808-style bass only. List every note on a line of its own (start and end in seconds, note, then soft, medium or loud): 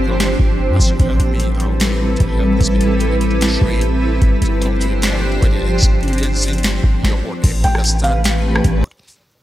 0.00 0.35 G1 loud
0.39 0.71 G1 loud
0.69 0.79 G2 loud
0.79 0.99 G1 loud
1.00 1.19 A1 loud
1.19 2.16 A1 loud
2.20 2.59 A1 loud
2.61 3.57 A1 loud
3.62 4.19 A1 loud
4.22 4.41 G1 loud
4.42 5.38 G1 loud
5.42 5.81 G1 loud
5.83 6.79 G1 loud
6.84 7.03 G1 loud
7.44 7.63 A1 loud
7.64 8.61 A1 loud
8.64 8.84 A1 loud